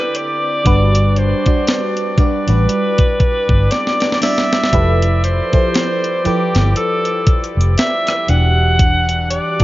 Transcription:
Already playing: woodwind section D3 C4 E4 G4 D5, fm electric piano D3 C4 E4 G4 A4, alto saxophone B4
0.15 alto saxophone D5, closed hi-hat
0.65 fingered electric bass G1, fm electric piano G3 D4 F#4 B4, woodwind section G3 D4 F#4 D5, kick, closed hi-hat
0.95 closed hi-hat
1.17 alto saxophone C5, closed hi-hat
1.45 fm electric piano G3 D4 F#4 D5, muted fingered electric bass stroke, kick, closed hi-hat
1.67 snare, closed hi-hat
1.97 closed hi-hat
2.18 fm electric piano G3 D4 F#4 D5, alto saxophone B4, muted fingered electric bass stroke, kick, closed hi-hat
2.47 fingered electric bass A1, fm electric piano G3 D4 F#4 B4, closed hi-hat
2.68 woodwind section E4, closed hi-hat
2.98 kick, closed hi-hat
3.20 muted fingered electric bass stroke, kick, closed hi-hat
3.49 fingered electric bass G1, kick
3.71 alto saxophone D5, snare, closed hi-hat
3.87 snare
4.00 snare, closed hi-hat
4.12 snare
4.21 fm electric piano G3 D4 F#4 D5, alto saxophone E5, snare, open hi-hat
4.38 snare
4.52 snare
4.63 snare
4.72 fingered electric bass F1, fm electric piano F3 E4 G4 A4 B4, woodwind section F3 G3 A4, kick, closed hi-hat
5.02 closed hi-hat
5.24 alto saxophone C5, closed hi-hat
5.52 fm electric piano F3 E4 G4 A4 C5, muted fingered electric bass stroke, kick, closed hi-hat
5.74 snare, closed hi-hat
6.04 closed hi-hat
6.24 fm electric piano F3 E4 G4 A4 B4, alto saxophone G4, muted fingered electric bass stroke, closed hi-hat
6.55 fingered electric bass G1, snare, closed hi-hat
6.76 alto saxophone A4, closed hi-hat
7.05 closed hi-hat
7.27 muted fingered electric bass stroke, kick, closed hi-hat
7.44 closed hi-hat
7.57 fingered electric bass F1, closed hi-hat
7.78 alto saxophone E5, snare, closed hi-hat
8.07 cross-stick, closed hi-hat
8.28 fingered electric bass E1, woodwind section E3 D4 F#5, fm electric piano E3 D4 F#4 G4, alto saxophone F#5, closed hi-hat
8.79 kick, closed hi-hat
9.09 closed hi-hat
9.31 alto saxophone D5, closed hi-hat
9.59 fm electric piano E3 D4 F#4, muted fingered electric bass stroke, kick, closed hi-hat

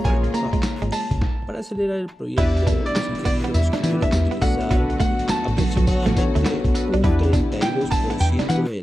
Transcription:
Already playing: string section C#3 F3 G#3 A#3 F4, tine electric piano A#3 F4 G#4 C#5
0.04 fingered electric bass A#1, analog polysynth F4 G#4 A#4 C#5, grand piano G#5, kick, closed hi-hat
0.24 muted clean electric guitar stroke, closed hi-hat
0.34 clean electric guitar A#3, grand piano A#5, closed hi-hat, tambourine
0.53 clean electric guitar G#3, muted fingered electric bass stroke, kick, closed hi-hat
0.63 muted fingered electric bass stroke, muted clean electric guitar stroke, snare, clap, closed hi-hat, tambourine
0.82 fingered electric bass G#1, clean electric guitar G#3, closed hi-hat
0.92 clean electric guitar G#3, grand piano A5, open hi-hat, tambourine
1.11 fingered electric bass C#2, kick, closed hi-hat
1.21 kick, snare
2.37 fingered electric bass E2, string section D3 E3 G3 B3 E4, tine electric piano B3 D4 E4 G4 D5, analog polysynth E4 G4 B4 D5, clean electric guitar E4, grand piano E5, kick, closed hi-hat, crash
2.57 muted clean electric guitar stroke, closed hi-hat
2.67 clean electric guitar D4, kick, closed hi-hat, tambourine
2.86 grand piano D5, closed hi-hat
2.96 muted clean electric guitar stroke, snare, clap, closed hi-hat, tambourine
3.15 closed hi-hat
3.25 clean electric guitar B3, grand piano D5, kick, open hi-hat, tambourine
3.44 clean electric guitar B3, closed hi-hat
3.54 fingered electric bass E2, grand piano E5, closed hi-hat, tambourine
3.73 clean electric guitar D4, snare, closed hi-hat
3.83 fingered electric bass E3, tine electric piano B3 D4 E4 G4 B4, analog polysynth E4 G4 B4 D5, muted clean electric guitar stroke, closed hi-hat, tambourine
4.02 clean electric guitar D4, grand piano E5, kick, closed hi-hat
4.12 fingered electric bass E2, muted clean electric guitar stroke, snare, clap, closed hi-hat, tambourine
4.31 clean electric guitar B3, closed hi-hat
4.41 fingered electric bass B1, string section F#3 A3 F#4, clean electric guitar A3, tine electric piano B3 D4 F#4 A4 D5, analog polysynth D4 F#4 A4 B4, grand piano F#5, kick, closed hi-hat, tambourine
4.61 closed hi-hat
4.70 fingered electric bass B1, clean electric guitar B3, analog polysynth D4 F#4 A4 B4, kick, closed hi-hat
4.90 muted clean electric guitar stroke, closed hi-hat
5.00 clean electric guitar A3, grand piano F#5, kick, closed hi-hat, tambourine
5.19 muted fingered electric bass stroke, closed hi-hat
5.28 grand piano A5, muted clean electric guitar stroke, muted fingered electric bass stroke, snare, clap, closed hi-hat, tambourine
5.48 fingered electric bass A1, closed hi-hat
5.58 clean electric guitar F#3, kick, open hi-hat, tambourine
5.77 fingered electric bass B1, clean electric guitar F#3, kick, closed hi-hat
5.87 kick, closed hi-hat, tambourine
6.06 fingered electric bass A1, clean electric guitar A3, snare, closed hi-hat
6.16 tine electric piano B3 D4 F#4 A4 C#5, muted clean electric guitar stroke, kick, closed hi-hat, tambourine
6.35 fingered electric bass D2, clean electric guitar A3, closed hi-hat
6.45 clean electric guitar B3, snare, clap, closed hi-hat, tambourine
6.65 fingered electric bass B1, kick, closed hi-hat
6.75 analog polysynth D4 F#4 A4 B4, muted clean electric guitar stroke, closed hi-hat, tambourine
6.94 fingered electric bass B1, clean electric guitar D4, closed hi-hat
7.03 fingered electric bass E2, string section D3 E3 G3 E4, tine electric piano B3 D4 E4 G4 D5, analog polysynth D4 E4 G4 B4, clean electric guitar E4, kick, closed hi-hat
7.23 muted clean electric guitar stroke, closed hi-hat
7.33 clean electric guitar D4, kick, closed hi-hat, tambourine
7.52 closed hi-hat
7.62 grand piano G5, muted clean electric guitar stroke, snare, clap, closed hi-hat, tambourine
7.81 closed hi-hat
7.91 clean electric guitar B3, grand piano A5, kick, open hi-hat, tambourine
8.10 clean electric guitar B3, closed hi-hat
8.20 fingered electric bass E2, grand piano G5, closed hi-hat, tambourine
8.39 clean electric guitar D4, snare, closed hi-hat
8.49 fingered electric bass E3, tine electric piano B3 D4 E4 G4 B4, analog polysynth D4 E4 G4 B4, grand piano F#5, muted clean electric guitar stroke, closed hi-hat, tambourine

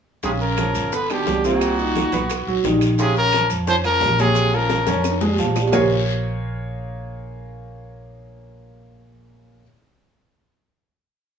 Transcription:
0.23 upright bass A#1, baritone saxophone C3, grand piano C#3 C#4, trumpet G#4, high bongo, high conga, high timbale, long guiro, maracas
0.41 baritone saxophone C#3, trumpet A#4, high conga, maracas
0.57 grand piano F3 F4, high bongo, high conga, high timbale, low timbale, short guiro, claves, maracas
0.74 upright bass G1, high timbale, short guiro, maracas
0.92 baritone saxophone D3, grand piano B3 B4, trumpet B4, high bongo, high conga, long guiro, maracas
1.10 baritone saxophone B2, grand piano D3 D4, trumpet G4, high conga, high timbale, claves, maracas
1.26 upright bass C2, high bongo, low bongo, high conga, low timbale, short guiro, maracas
1.44 baritone saxophone A#2, grand piano C3 C4, trumpet F#4, high conga, short guiro, maracas
1.61 high bongo, high conga, high timbale, long guiro, claves, maracas
1.79 grand piano D#3 D#4, high conga, maracas
1.95 high bongo, high conga, high timbale, low timbale, short guiro, maracas
2.12 upright bass B1, grand piano B3 B4, high bongo, high conga, high timbale, short guiro, maracas
2.30 high bongo, high timbale, long guiro, claves, maracas
2.47 upright bass B1, grand piano F#3 F#4, high bongo, high conga, maracas
2.64 upright bass A#1, grand piano D#3 D#4, high bongo, low bongo, high conga, high timbale, low timbale, short guiro, maracas
2.81 high bongo, high timbale, short guiro, claves, maracas
2.98 baritone saxophone C3, grand piano C#3 C#4, trumpet G#4, high bongo, high timbale, long guiro, maracas
3.16 baritone saxophone C#3, trumpet A#4, maracas
3.32 grand piano F3 F4, high bongo, high conga, high timbale, low timbale, short guiro, claves, maracas
3.50 upright bass F2, high conga, high timbale, short guiro, maracas
3.67 baritone saxophone F3, grand piano C#4 C#5, trumpet C5, high bongo, high conga, long guiro, maracas
3.84 baritone saxophone C#3, grand piano F3 F4, trumpet A#4, high conga, high timbale, claves, maracas
4.01 upright bass A#1, high bongo, low bongo, high conga, low timbale, short guiro, maracas
4.18 grand piano A#2 C#5, baritone saxophone C3, trumpet G#4, high conga, short guiro, maracas
4.35 high bongo, high conga, high timbale, long guiro, claves, maracas
4.53 baritone saxophone C#3, grand piano F3 F4, trumpet A#4, maracas
4.70 high bongo, high conga, high timbale, low timbale, short guiro, maracas
4.87 upright bass F2, grand piano C#4 C#5, high bongo, high conga, high timbale, short guiro, maracas
5.04 high bongo, long guiro, claves, maracas
5.10 high timbale
5.21 grand piano G#3 G#4, low bongo, high conga, low timbale, maracas
5.33 low timbale
5.38 upright bass A#1, grand piano F3 F4, low bongo, high conga, short guiro, maracas
5.45 low timbale
5.56 low bongo, low timbale, short guiro, claves, maracas
5.67 low timbale
5.72 upright bass A#1, grand piano A#3 F4 G#4 A#4 C5 C#5, low bongo, low conga, low timbale, long guiro, claves, maracas

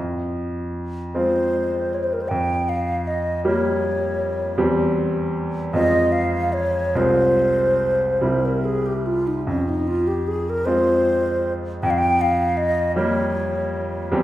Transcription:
Already playing: grand piano F2
1.15 grand piano G#3 C4 F4, flute C5
1.94 flute C#5
2.04 flute C5
2.13 flute A#4
2.22 flute C5
2.28 grand piano F2, flute G5
2.69 flute F5
3.07 flute D#5
3.45 grand piano G3 A#3 G4, flute C#5
4.58 grand piano E2 G3 C4 G4
5.73 grand piano F2 G#3 C4 F4, flute D#5
6.12 flute F5
6.53 flute C#5
6.95 grand piano C2 G#3 C4 F4, flute C5
8.21 grand piano C2 G3 C4 E4
8.45 flute A#4
8.65 flute G#4
8.86 flute G4
9.06 flute F4
9.27 flute D#4
9.46 grand piano F2, flute C#4
9.69 flute D#4
9.88 flute F4
10.07 flute G4
10.28 flute G#4
10.50 flute A#4
10.65 grand piano G#3 C4 F4, flute C5
11.83 grand piano F2, flute G5
11.90 flute F5
11.98 flute G5
12.21 flute F5
12.57 flute D#5
12.96 grand piano G3 A#3 G4, flute C#5
14.12 grand piano E2 G3 C4 G4

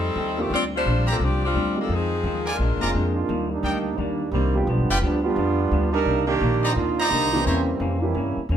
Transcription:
Already playing: upright bass F2, saxophone section G3 C4 D#4 A4
0.15 upright bass D#2, hollow-body jazz guitar F3 A3 D#4 G4
0.37 saxophone section D#3 A3 C4 G4, grand piano A#3 C4 D4 F4 G4
0.50 upright bass D2, hollow-body jazz guitar A#2 G3 C4, saxophone section C4 F4 D5
0.54 hollow-body jazz guitar D4, saxophone section G4
0.76 saxophone section G3 D4 F4 C5
0.86 upright bass A#1, hollow-body jazz guitar A#2 G3 C4 D4
1.07 saxophone section D4, trumpet section G4 C5 D5 A#5
1.11 saxophone section F3 A#3 A4
1.19 upright bass C2, hollow-body jazz guitar A#2 G3 C4 D4, saxophone section D4
1.23 saxophone section F3 C4 G4
1.45 saxophone section G3 C4 D4 F4
1.54 upright bass D2, hollow-body jazz guitar A#2 G3 C4 D4
1.75 grand piano G#3 C4 D#4 F4 G4
1.81 saxophone section F3 A#3 D4 A4
1.89 upright bass F2, hollow-body jazz guitar F2 D#3 G#3 C4
1.93 saxophone section F3 C4 D#4 G#4
2.24 upright bass D#2, hollow-body jazz guitar F2 D#3 G#3 C4
2.46 trumpet section F4 A#4 D5 G#5
2.50 saxophone section G#3 D4 F4 A#4
2.59 upright bass A#1, hollow-body jazz guitar A#2 F3 G#3 D4
2.71 upright bass G#1
2.80 upright bass F1, grand piano A#3 C4 D4 F4 G#4, trumpet section F4 A#4 D5 A#5
2.94 upright bass F2, hollow-body jazz guitar A#2 F3 G#3 D4
3.14 trombone section A#3 D4 D#4 F4
3.28 upright bass D#2, hollow-body jazz guitar D#3 G3 A#3 D4
3.50 trombone section G3 A#3 D4 D#4
3.63 upright bass D2, hollow-body jazz guitar D#3 G3 A#3 D4, trumpet section D#4 A#4 D5 G5
3.97 upright bass D#2, hollow-body jazz guitar D#3 G3 A#3 D4, trombone section D#3 G3 A#3 D4
4.31 upright bass C2, trombone section D#3 G3 A#3 C4, hollow-body jazz guitar D#3 G3
4.35 hollow-body jazz guitar A#3 D4
4.55 grand piano G3 B3 D4 F4 G4
4.66 upright bass B1, hollow-body jazz guitar G2 F3 B3 D4, trombone section D3 F3 G3 B3
4.78 upright bass G1
4.89 upright bass F1, trumpet section F4 B4 D5 G5
5.01 upright bass D2, hollow-body jazz guitar G2 F3 B3 D4, trombone section F3 G3 B3 D4
5.22 trombone section G3 B3 D4 F4, grand piano G3 B3 D4 F4 G4
5.36 upright bass F2, hollow-body jazz guitar G2 F3 B3 D4
5.71 upright bass D2, hollow-body jazz guitar G2 F3 B3 D4
5.92 trombone section G3 D4 D#4 A#4
6.05 upright bass C2, hollow-body jazz guitar C3 D#3 A#3
6.09 hollow-body jazz guitar D4
6.27 trombone section D#3 A#3 D4 G4
6.40 upright bass A#1, hollow-body jazz guitar C3 D#3 A#3 D4
6.63 trumpet section D#4 C5 D5 A#5
6.74 upright bass D#2, hollow-body jazz guitar C3 D#3 A#3 D4, trombone section A#3 D4 D#4 F4
6.99 trumpet section D#4 C5 D5 A#5
7.08 upright bass C2, hollow-body jazz guitar C3 D#3, trombone section D3 G3 A#3 D#4
7.12 hollow-body jazz guitar A#3 D4
7.31 grand piano C#3 E3 A#3 C4, trombone section D#3 G3 A#3 D4
7.35 grand piano G4
7.42 upright bass E2, hollow-body jazz guitar C3 E3, trombone section E3 G3 A#3 C4, trumpet section E4 C5 C#5 A#5
7.47 hollow-body jazz guitar A#3 C#4
7.80 upright bass F2, hollow-body jazz guitar C3 E3 A#3 C#4
7.99 grand piano E3 A#3 C4 C#4 G4, trombone section G3 A#3 C#4 E4
8.15 upright bass G2, hollow-body jazz guitar C3 E3 A#3 C#4
8.37 muted upright bass stroke
8.49 upright bass E2, hollow-body jazz guitar C3 E3 A#3 C#4

